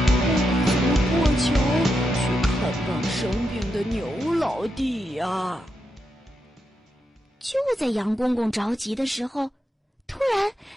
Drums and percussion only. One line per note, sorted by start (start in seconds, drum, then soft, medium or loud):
0.08 kick loud
0.08 closed hi-hat medium
0.37 closed hi-hat medium
0.67 snare medium
0.67 closed hi-hat medium
0.96 kick medium
0.96 closed hi-hat medium
1.26 kick loud
1.26 closed hi-hat medium
1.55 kick medium
1.55 closed hi-hat medium
1.85 snare loud
1.85 closed hi-hat medium
2.14 closed hi-hat medium
2.44 kick loud
2.44 closed hi-hat medium
2.74 closed hi-hat medium
3.03 snare medium
3.03 closed hi-hat medium
3.33 kick medium
3.33 closed hi-hat medium
3.62 kick loud
3.62 closed hi-hat medium
3.91 kick medium
3.91 closed hi-hat medium
4.20 snare loud
4.20 closed hi-hat medium
4.50 closed hi-hat medium
4.79 kick loud
4.79 closed hi-hat medium
5.09 closed hi-hat soft
5.38 snare medium
5.38 closed hi-hat medium
5.67 kick medium
5.67 closed hi-hat medium
5.97 kick medium
5.97 closed hi-hat medium
6.26 kick medium
6.26 closed hi-hat soft
6.57 snare loud
6.57 closed hi-hat medium
6.86 closed hi-hat medium
7.16 kick loud
7.16 closed hi-hat medium
7.46 closed hi-hat medium
7.76 snare medium
7.76 closed hi-hat medium
8.05 kick medium
8.05 closed hi-hat medium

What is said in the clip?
我可怎么过桥去看望生病的牛老弟呀？就在杨公公着急的时候，突然